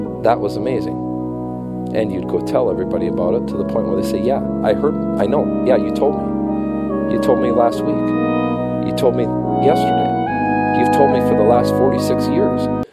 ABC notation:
X:1
M:3/4
L:1/8
Q:1/4=70
K:G#m
V:1 name="Flugelhorn"
F2 z3 G | A2 c2 e2 | d2 =G d c2 | d3 z f2 |
g2 d c d2 |]
V:2 name="French horn section"
D6 | E2 E2 E2 | D2 D2 D2 | D2 D2 E2 |
D2 D2 D2 |]
V:3 name="Trombone section"
B,6 | A,2 A,2 A,2 | A,2 A,2 A,2 | B,2 D2 C2 |
B,4 D D |]
V:4 name="Trombone" clef=bass
F,6 | E,2 E, z E, E, | =G,2 G,2 G,2 | G, A, B, F, G, A, |
B,4 B,2 |]
V:5 name="Tuba" clef=bass
B,,,6 | C,,6- | C,,6 | B,,,6 |
G,,,6 |]